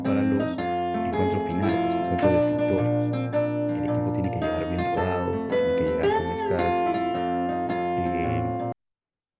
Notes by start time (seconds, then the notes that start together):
0.04 F2 C4
0.40 D#4
0.58 F2 F4
0.94 A3
1.12 F2 G#4
1.49 C4
1.62 E4
1.68 F2 F4
2.04 C4
2.22 A#2 F3 D4
2.58 D4
2.78 A#2
3.13 C4
3.33 A#2 D4
3.69 F3
3.88 A#2
4.24 F4
4.42 F2 D#4
4.78 F4
4.97 F2 A4
5.33 A3
5.50 F2 B4
5.87 C4
6.03 F2 A4
6.47 G4
6.59 F2 F4
6.86 E4
6.94 F4
7.14 F2 C4
7.49 D#4
7.69 F2 F4
8.05 C4
8.24 A2
8.59 A#2